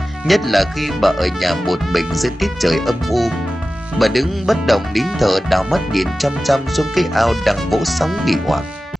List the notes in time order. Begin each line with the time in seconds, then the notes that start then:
0.00 D2
0.14 F#4
0.28 D4 F#4 A4, bombo rim, high conga, high timbale, short guiro
0.43 G4, bombo rim, high timbale, short guiro
0.58 A1 F#4, bombo low, bombo rim, high conga, high timbale, long guiro
0.74 A4
0.89 A1 D4 F#4 A4 B4, bombo rim, high conga, high timbale, short guiro
1.05 A4, bombo rim, high timbale, short guiro
1.19 D2 F#4, bombo low, bombo rim, high timbale, long guiro
1.34 A4
1.49 D4 F#4 A4 B4, bombo rim, high conga, high timbale, short guiro
1.63 A4, bombo rim, high timbale, short guiro
1.79 A1 A4, bombo low, bombo rim, high conga, high timbale, long guiro
2.09 A1 D4 F#4 A4, bombo rim, high conga, high timbale, short guiro
2.26 bombo rim, high timbale, short guiro
2.41 A1 B4, bombo low, bombo rim, high timbale, long guiro
2.55 B4
2.70 C#4 E4 A4 C#5, bombo rim, high conga, high timbale, short guiro
2.86 A4, bombo rim, high timbale, short guiro
3.01 E2 A4, bombo low, bombo rim, high conga, high timbale, long guiro
3.16 F#4
3.31 E2 C#4 E4 A4, bombo rim, high conga, high timbale, low timbale, short guiro
3.47 E4, bombo rim, high timbale, short guiro
3.62 A1, bombo low, bombo rim, high timbale, long guiro
3.91 C#4 E4 A4, bombo rim, high conga, high timbale, short guiro
4.07 bombo rim, high timbale, short guiro
4.23 E2, bombo low, bombo rim, high timbale, long guiro
4.52 E2 C#4 E4 A4, bombo rim, high conga, high timbale, low timbale, short guiro
4.69 bombo rim, high timbale, short guiro
4.84 D2 F#4, bombo low, bombo rim, high timbale, long guiro
4.99 F#4
5.14 D4 F#4 A4, bombo rim, high conga, high timbale, short guiro
5.28 G4, bombo rim, high timbale, short guiro
5.44 A1 F#4, bombo low, bombo rim, high conga, high timbale, long guiro
5.58 A4
5.74 A1 D4 F#4 A4 B4, bombo rim, high conga, high timbale, low timbale, short guiro
5.90 A4, bombo rim, high timbale, short guiro
6.06 D2 F#4, bombo low, bombo rim, high timbale, long guiro
6.22 A4
6.35 D4 F#4 A4 B4, bombo rim, high conga, high timbale, short guiro
6.51 A4, bombo rim, high timbale, short guiro
6.66 A1 A4, bombo low, bombo rim, high conga, high timbale, long guiro
6.95 E2 D4 F#4 A4, bombo rim, high conga, high timbale, short guiro
7.12 bombo rim, high timbale, short guiro
7.26 A1 B4, bombo low, bombo rim, high timbale, long guiro
7.41 B4
7.56 C#4 E4 A4 C#5, bombo rim, high conga, high timbale, short guiro
7.70 A4, bombo rim, high timbale, short guiro
7.86 E2 F#4, bombo low, bombo rim, high timbale, long guiro
8.00 E4
8.17 E2 C#4 E4 A4, bombo rim, high conga, high timbale, short guiro
8.32 D4, bombo rim, high timbale, short guiro
8.47 D2 D4 F#4 A4, bombo low, high conga, high timbale, long guiro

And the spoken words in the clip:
nhất là khi bà ở nhà một mình dưới tiết trời âm u. Bà đứng bất động nín thở đào mắt nhìn chăm chăm xuống cái ao đang vỗ sóng nghỉ hoạt.